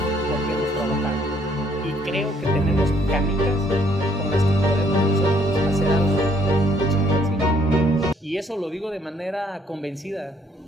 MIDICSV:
0, 0, Header, 1, 13, 480
1, 0, Start_track
1, 0, Tempo, 618557
1, 1905, Time_signature, 4, 2, 24, 8
1, 6306, End_track
2, 0, Start_track
2, 0, Title_t, "Violin section"
2, 0, Program_c, 0, 48
2, 0, Note_on_c, 0, 89, 35
2, 0, Note_on_c, 0, 90, 30
2, 1634, Note_off_c, 0, 89, 0
2, 1635, Note_off_c, 0, 90, 0
2, 1892, Note_on_c, 0, 88, 34
2, 1894, Note_on_c, 0, 86, 33
2, 2865, Note_on_c, 0, 89, 32
2, 4987, Note_off_c, 0, 88, 0
2, 5468, Note_off_c, 0, 86, 0
2, 5474, Note_off_c, 0, 89, 0
2, 5749, Note_on_c, 0, 87, 40
2, 6233, Note_on_c, 0, 90, 39
2, 6306, Note_off_c, 0, 87, 0
2, 6306, Note_off_c, 0, 90, 0
2, 6306, End_track
3, 0, Start_track
3, 0, Title_t, "Violin section"
3, 0, Program_c, 1, 48
3, 0, Note_on_c, 1, 72, 44
3, 1755, Note_off_c, 1, 72, 0
3, 1903, Note_on_c, 1, 74, 41
3, 1965, Note_off_c, 1, 74, 0
3, 2154, Note_on_c, 1, 74, 30
3, 2216, Note_off_c, 1, 74, 0
3, 2404, Note_on_c, 1, 74, 38
3, 2466, Note_off_c, 1, 74, 0
3, 2630, Note_on_c, 1, 74, 36
3, 2692, Note_off_c, 1, 74, 0
3, 2871, Note_on_c, 1, 74, 38
3, 2933, Note_off_c, 1, 74, 0
3, 3109, Note_on_c, 1, 74, 34
3, 3171, Note_off_c, 1, 74, 0
3, 3348, Note_on_c, 1, 74, 38
3, 3410, Note_off_c, 1, 74, 0
3, 3597, Note_on_c, 1, 74, 38
3, 3659, Note_off_c, 1, 74, 0
3, 3831, Note_on_c, 1, 74, 35
3, 3893, Note_off_c, 1, 74, 0
3, 4060, Note_on_c, 1, 74, 36
3, 4122, Note_off_c, 1, 74, 0
3, 4306, Note_on_c, 1, 74, 39
3, 4368, Note_off_c, 1, 74, 0
3, 4552, Note_on_c, 1, 74, 36
3, 4614, Note_off_c, 1, 74, 0
3, 4793, Note_on_c, 1, 74, 36
3, 4855, Note_off_c, 1, 74, 0
3, 5020, Note_on_c, 1, 74, 36
3, 5082, Note_off_c, 1, 74, 0
3, 5274, Note_on_c, 1, 74, 40
3, 5336, Note_off_c, 1, 74, 0
3, 5500, Note_on_c, 1, 74, 41
3, 5562, Note_off_c, 1, 74, 0
3, 5744, Note_on_c, 1, 75, 47
3, 5806, Note_off_c, 1, 75, 0
3, 5984, Note_on_c, 1, 75, 38
3, 6046, Note_off_c, 1, 75, 0
3, 6228, Note_on_c, 1, 75, 46
3, 6290, Note_off_c, 1, 75, 0
3, 6306, End_track
4, 0, Start_track
4, 0, Title_t, "Violin section"
4, 0, Program_c, 2, 48
4, 0, Note_on_c, 2, 69, 49
4, 1722, Note_off_c, 2, 69, 0
4, 1900, Note_on_c, 2, 70, 43
4, 1962, Note_off_c, 2, 70, 0
4, 2146, Note_on_c, 2, 70, 36
4, 2208, Note_off_c, 2, 70, 0
4, 2388, Note_on_c, 2, 70, 35
4, 2450, Note_off_c, 2, 70, 0
4, 2626, Note_on_c, 2, 70, 35
4, 2688, Note_off_c, 2, 70, 0
4, 2868, Note_on_c, 2, 70, 35
4, 2930, Note_off_c, 2, 70, 0
4, 3102, Note_on_c, 2, 70, 33
4, 3164, Note_off_c, 2, 70, 0
4, 3348, Note_on_c, 2, 70, 38
4, 3410, Note_off_c, 2, 70, 0
4, 3586, Note_on_c, 2, 70, 36
4, 3649, Note_off_c, 2, 70, 0
4, 3831, Note_on_c, 2, 70, 39
4, 3893, Note_off_c, 2, 70, 0
4, 4062, Note_on_c, 2, 70, 39
4, 4124, Note_off_c, 2, 70, 0
4, 4302, Note_on_c, 2, 70, 37
4, 4364, Note_off_c, 2, 70, 0
4, 4548, Note_on_c, 2, 70, 40
4, 4610, Note_off_c, 2, 70, 0
4, 4789, Note_on_c, 2, 70, 38
4, 4851, Note_off_c, 2, 70, 0
4, 5030, Note_on_c, 2, 70, 38
4, 5092, Note_off_c, 2, 70, 0
4, 5262, Note_on_c, 2, 70, 40
4, 5324, Note_off_c, 2, 70, 0
4, 5510, Note_on_c, 2, 70, 38
4, 5572, Note_off_c, 2, 70, 0
4, 5748, Note_on_c, 2, 70, 51
4, 5810, Note_off_c, 2, 70, 0
4, 5984, Note_on_c, 2, 70, 41
4, 6046, Note_off_c, 2, 70, 0
4, 6232, Note_on_c, 2, 70, 46
4, 6294, Note_off_c, 2, 70, 0
4, 6306, End_track
5, 0, Start_track
5, 0, Title_t, "Viola section"
5, 0, Program_c, 3, 48
5, 0, Note_on_c, 3, 66, 24
5, 1720, Note_off_c, 3, 66, 0
5, 1908, Note_on_c, 3, 67, 40
5, 1970, Note_off_c, 3, 67, 0
5, 2145, Note_on_c, 3, 67, 33
5, 2207, Note_off_c, 3, 67, 0
5, 2388, Note_on_c, 3, 67, 37
5, 2450, Note_off_c, 3, 67, 0
5, 2626, Note_on_c, 3, 67, 40
5, 2688, Note_off_c, 3, 67, 0
5, 2870, Note_on_c, 3, 67, 40
5, 2932, Note_off_c, 3, 67, 0
5, 3108, Note_on_c, 3, 67, 33
5, 3170, Note_off_c, 3, 67, 0
5, 3354, Note_on_c, 3, 67, 36
5, 3416, Note_off_c, 3, 67, 0
5, 3590, Note_on_c, 3, 67, 39
5, 3652, Note_off_c, 3, 67, 0
5, 3831, Note_on_c, 3, 67, 41
5, 3893, Note_off_c, 3, 67, 0
5, 4073, Note_on_c, 3, 67, 35
5, 4135, Note_off_c, 3, 67, 0
5, 4314, Note_on_c, 3, 67, 40
5, 4376, Note_off_c, 3, 67, 0
5, 4556, Note_on_c, 3, 67, 42
5, 4618, Note_off_c, 3, 67, 0
5, 4792, Note_on_c, 3, 67, 42
5, 4854, Note_off_c, 3, 67, 0
5, 5034, Note_on_c, 3, 67, 39
5, 5096, Note_off_c, 3, 67, 0
5, 5270, Note_on_c, 3, 67, 37
5, 5332, Note_off_c, 3, 67, 0
5, 5515, Note_on_c, 3, 67, 43
5, 5577, Note_off_c, 3, 67, 0
5, 5753, Note_on_c, 3, 66, 47
5, 5815, Note_off_c, 3, 66, 0
5, 5990, Note_on_c, 3, 66, 41
5, 6053, Note_off_c, 3, 66, 0
5, 6227, Note_on_c, 3, 66, 49
5, 6289, Note_off_c, 3, 66, 0
5, 6306, End_track
6, 0, Start_track
6, 0, Title_t, "French horn section"
6, 0, Program_c, 4, 60
6, 1906, Note_on_c, 4, 58, 44
6, 1906, Note_on_c, 4, 67, 42
6, 5714, Note_off_c, 4, 58, 0
6, 5715, Note_off_c, 4, 67, 0
6, 5749, Note_on_c, 4, 58, 51
6, 5751, Note_on_c, 4, 70, 57
6, 6306, Note_off_c, 4, 58, 0
6, 6306, Note_off_c, 4, 70, 0
6, 6306, End_track
7, 0, Start_track
7, 0, Title_t, "Trombone section"
7, 0, Program_c, 5, 61
7, 1901, Note_on_c, 5, 50, 47
7, 1907, Note_on_c, 5, 55, 45
7, 5712, Note_off_c, 5, 50, 0
7, 5715, Note_off_c, 5, 55, 0
7, 5746, Note_on_c, 5, 51, 54
7, 5750, Note_on_c, 5, 54, 54
7, 6306, Note_off_c, 5, 51, 0
7, 6306, Note_off_c, 5, 54, 0
7, 6306, End_track
8, 0, Start_track
8, 0, Title_t, "Harp"
8, 0, Program_c, 6, 46
8, 0, Note_on_c, 6, 50, 27
8, 210, Note_off_c, 6, 50, 0
8, 219, Note_on_c, 6, 50, 21
8, 448, Note_off_c, 6, 50, 0
8, 458, Note_on_c, 6, 50, 20
8, 690, Note_off_c, 6, 50, 0
8, 699, Note_on_c, 6, 50, 30
8, 939, Note_on_c, 6, 62, 19
8, 1169, Note_off_c, 6, 50, 0
8, 1178, Note_on_c, 6, 50, 19
8, 1411, Note_off_c, 6, 50, 0
8, 1421, Note_on_c, 6, 50, 29
8, 1652, Note_off_c, 6, 50, 0
8, 1662, Note_on_c, 6, 50, 20
8, 1900, Note_on_c, 6, 43, 48
8, 1923, Note_off_c, 6, 50, 0
8, 2132, Note_off_c, 6, 43, 0
8, 2141, Note_on_c, 6, 43, 33
8, 2371, Note_off_c, 6, 43, 0
8, 2381, Note_on_c, 6, 43, 35
8, 2612, Note_off_c, 6, 43, 0
8, 2621, Note_on_c, 6, 43, 46
8, 2859, Note_off_c, 6, 43, 0
8, 2868, Note_on_c, 6, 43, 35
8, 3100, Note_off_c, 6, 43, 0
8, 3109, Note_on_c, 6, 43, 38
8, 3341, Note_off_c, 6, 43, 0
8, 3351, Note_on_c, 6, 43, 50
8, 3587, Note_on_c, 6, 55, 36
8, 3812, Note_off_c, 6, 43, 0
8, 3821, Note_on_c, 6, 43, 51
8, 3965, Note_off_c, 6, 62, 0
8, 4055, Note_off_c, 6, 43, 0
8, 4308, Note_on_c, 6, 43, 36
8, 4540, Note_off_c, 6, 43, 0
8, 4549, Note_on_c, 6, 43, 54
8, 4781, Note_off_c, 6, 43, 0
8, 4790, Note_on_c, 6, 43, 38
8, 5026, Note_off_c, 6, 43, 0
8, 5036, Note_on_c, 6, 43, 39
8, 5264, Note_off_c, 6, 43, 0
8, 5273, Note_on_c, 6, 43, 58
8, 5498, Note_off_c, 6, 55, 0
8, 5507, Note_on_c, 6, 55, 41
8, 5755, Note_on_c, 6, 51, 56
8, 5765, Note_off_c, 6, 55, 0
8, 5768, Note_off_c, 6, 43, 0
8, 5980, Note_off_c, 6, 51, 0
8, 5990, Note_on_c, 6, 51, 42
8, 6218, Note_off_c, 6, 51, 0
8, 6227, Note_on_c, 6, 51, 45
8, 6306, Note_off_c, 6, 51, 0
8, 6306, End_track
9, 0, Start_track
9, 0, Title_t, "Cello section"
9, 0, Program_c, 7, 48
9, 0, Note_on_c, 7, 38, 32
9, 1753, Note_off_c, 7, 38, 0
9, 1907, Note_on_c, 7, 43, 43
9, 2329, Note_off_c, 7, 43, 0
9, 2389, Note_on_c, 7, 43, 37
9, 2810, Note_off_c, 7, 43, 0
9, 2871, Note_on_c, 7, 43, 36
9, 3291, Note_off_c, 7, 43, 0
9, 3351, Note_on_c, 7, 43, 47
9, 3772, Note_off_c, 7, 43, 0
9, 3833, Note_on_c, 7, 43, 46
9, 4252, Note_off_c, 7, 43, 0
9, 4310, Note_on_c, 7, 43, 37
9, 4731, Note_off_c, 7, 43, 0
9, 4792, Note_on_c, 7, 43, 46
9, 5212, Note_off_c, 7, 43, 0
9, 5269, Note_on_c, 7, 43, 50
9, 5690, Note_off_c, 7, 43, 0
9, 5748, Note_on_c, 7, 39, 58
9, 6170, Note_off_c, 7, 39, 0
9, 6227, Note_on_c, 7, 39, 52
9, 6306, Note_off_c, 7, 39, 0
9, 6306, End_track
10, 0, Start_track
10, 0, Title_t, "Timpani"
10, 0, Program_c, 8, 47
10, 1898, Note_on_c, 8, 43, 53
10, 2590, Note_off_c, 8, 43, 0
10, 6306, End_track
11, 0, Start_track
11, 0, Title_t, "Double bass section"
11, 0, Program_c, 10, 48
11, 0, Note_on_c, 10, 38, 31
11, 1749, Note_off_c, 10, 38, 0
11, 1897, Note_on_c, 10, 31, 45
11, 2324, Note_off_c, 10, 31, 0
11, 2380, Note_on_c, 10, 31, 44
11, 2806, Note_off_c, 10, 31, 0
11, 2865, Note_on_c, 10, 31, 41
11, 3288, Note_off_c, 10, 31, 0
11, 3346, Note_on_c, 10, 31, 46
11, 3769, Note_off_c, 10, 31, 0
11, 3827, Note_on_c, 10, 31, 51
11, 4249, Note_off_c, 10, 31, 0
11, 4305, Note_on_c, 10, 31, 53
11, 4728, Note_off_c, 10, 31, 0
11, 4787, Note_on_c, 10, 31, 45
11, 5209, Note_off_c, 10, 31, 0
11, 5265, Note_on_c, 10, 31, 48
11, 5689, Note_off_c, 10, 31, 0
11, 5743, Note_on_c, 10, 39, 56
11, 6167, Note_off_c, 10, 39, 0
11, 6224, Note_on_c, 10, 39, 50
11, 6306, Note_off_c, 10, 39, 0
11, 6306, End_track
12, 0, Start_track
12, 0, Title_t, "Reverse cymbal"
12, 0, Program_c, 11, 119
12, 0, Note_on_c, 11, 60, 25
12, 1905, Note_off_c, 11, 60, 0
12, 6306, End_track
13, 0, Start_track
13, 0, Title_t, "Sub drop"
13, 0, Program_c, 12, 103
13, 1903, Note_on_c, 12, 60, 43
13, 3824, Note_off_c, 12, 60, 0
13, 6306, End_track
0, 0, End_of_file